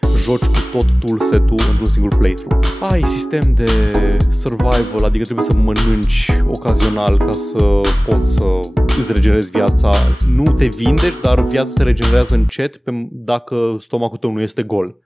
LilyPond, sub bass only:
\new Staff \with { instrumentName = "Sub bass" } { \clef bass \time 4/4 \key a \lydian \tempo 4 = 115 a,,8 r16 a,,8 r16 b,,8 r8 a,,8 a,,8 gis,,8 | a,,8 r16 a,,8 r16 b,,8 r8 a,,8 a,,8 e,,8~ | e,,8 r16 e,,8 r16 e,,8 r8 fis,,8 e,,8 dis,,8 | e,,8 r16 e,,8 r16 fis,,8 r8 e,,8 e,,8 b,,8~ |
b,,8 r16 b,,8 r16 b,,8 r8 cis,8 b,,8 a,,8 | b,,8 r16 b,,8 r16 cis,8 r8 b,,8 b,,8 a,,8 | }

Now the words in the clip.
joci cu tot toolset-ul într-un singur playthrough. Ai sistem de survival, adică trebuie să mănânci ocazional ca să poți să îți regenerezi viața. Nu te vindeci, dar viața se regenerează încet pe, dacă stomacul tău nu este gol.